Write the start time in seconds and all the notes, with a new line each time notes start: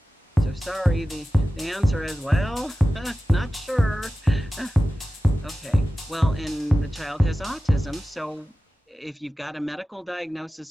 0.37 kick, shaker
0.61 open hi-hat, shaker
0.75 open hi-hat, shaker
0.85 kick, shaker
1.10 open hi-hat, shaker
1.24 shaker
1.35 kick, shaker
1.59 open hi-hat, shaker
1.72 shaker
1.83 kick, shaker
2.08 open hi-hat, shaker
2.21 shaker
2.32 kick, shaker
2.56 open hi-hat, shaker
2.69 open hi-hat, shaker
2.81 kick, shaker
3.05 open hi-hat, shaker
3.18 shaker
3.30 kick, shaker
3.54 open hi-hat, shaker
3.67 shaker
3.78 kick, shaker
4.03 open hi-hat, shaker
4.16 shaker
4.27 kick, shaker
4.52 open hi-hat, shaker
4.65 open hi-hat, shaker
4.76 kick, shaker
5.00 open hi-hat, shaker
5.14 shaker
5.25 kick, shaker
5.49 open hi-hat, shaker
5.63 shaker
5.74 kick, shaker
5.98 open hi-hat, shaker
6.12 shaker
6.22 kick
6.47 open hi-hat
6.60 open hi-hat
6.71 kick
6.96 open hi-hat
7.20 kick
7.44 open hi-hat
7.69 kick
7.93 open hi-hat